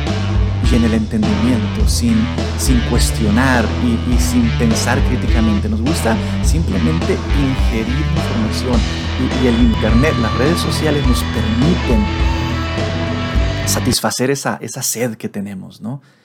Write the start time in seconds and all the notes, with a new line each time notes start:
0.07 G1 G2, snare, open hi-hat
0.35 kick
0.64 E2 E3, kick, open hi-hat
0.95 E1 E2
1.22 E1 E2, snare, open hi-hat
1.51 G1 G2
1.79 E1 E2, kick, open hi-hat
2.07 E1 E2
2.37 E1 E2, snare, open hi-hat
2.66 D2 D3, kick
2.96 kick, open hi-hat
3.24 E1 E2
3.54 snare, open hi-hat
4.12 E1 E2, kick, open hi-hat
4.41 D2 D3
4.71 G1 G2, snare, open hi-hat
5.00 kick
5.28 E2 E3, kick, open hi-hat
5.57 E1 E2
5.86 E1 E2, snare, open hi-hat
6.14 G1 G2
6.43 E1 E2, kick, open hi-hat
6.71 E2
6.75 E1
6.99 E1 E2, snare, open hi-hat
7.29 G1 G2, kick
7.59 kick, open hi-hat
7.86 D2 D3
8.15 G1 G2, snare, open hi-hat
8.44 E1 E2
8.73 E1 E2 B2, kick, crash
8.78 E3
9.01 E1 E2 B2, crash
9.06 E3
9.31 D2 E2 B2 B4, snare, crash
9.36 E3
9.45 E3
9.50 B2
9.60 E1, muted distorted electric guitar stroke, kick, crash
9.75 E3
9.79 B2
9.89 E1 D5, kick, crash
10.05 E3
10.09 B2
10.18 E1 E2, crash
10.22 B2 E3
10.34 E3
10.39 B2
10.46 E1 E2, snare, crash
10.51 B2 E3
10.61 E3
10.67 B2
10.75 E2 B4, crash
10.81 B2 E3
11.04 E1 E2 D5, kick, crash
11.08 B2 E3
11.22 B4
11.34 E1 E2 B2, crash
11.39 E3
11.62 D2 E2 B2, snare, crash
11.67 E3
11.76 E3
11.80 B2 A4
11.90 E1, muted distorted electric guitar stroke, kick, crash
12.05 E3
12.10 B2
12.20 E1, kick, crash
12.34 E3
12.39 B2
12.48 E1 E2 B2, crash
12.53 E3 E4
12.61 E3
12.66 B2
12.76 F#1 E2 B2, snare, crash
12.80 E3
12.89 E3
12.95 B2
13.05 E2 B2, crash
13.09 E3
13.34 G1 G2 D3, kick, crash
13.39 G3
13.63 G1 G2 D3, crash
13.69 G3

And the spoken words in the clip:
y en el entendimiento, sin, sin cuestionar y, sin pensar críticamente. Nos gusta simplemente ingerir información y, el Internet, las redes sociales nos permiten satisfacer esa, esa sed que tenemos, ¿no?